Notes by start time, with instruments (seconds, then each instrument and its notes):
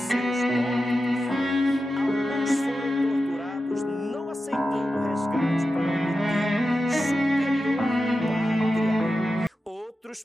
Already playing: grand piano B2 F#3
0.10 cello B3
0.49 grand piano B2
1.29 grand piano F#2, cello C#4
1.69 grand piano C#3
1.90 cello C#4
2.08 grand piano G#3
2.48 grand piano C#3
3.71 grand piano G#3
4.52 grand piano C#2
4.93 grand piano G#2
5.34 grand piano C#3, cello E3
5.75 grand piano E3, cello F#3
6.18 cello G#3
6.59 cello B3
6.93 cello D#4
6.97 grand piano G#2, cello C#4
7.78 grand piano A2, cello B3
8.19 grand piano E3, cello A3
8.60 grand piano A2
9.00 grand piano E3, cello F#3
9.43 cello E3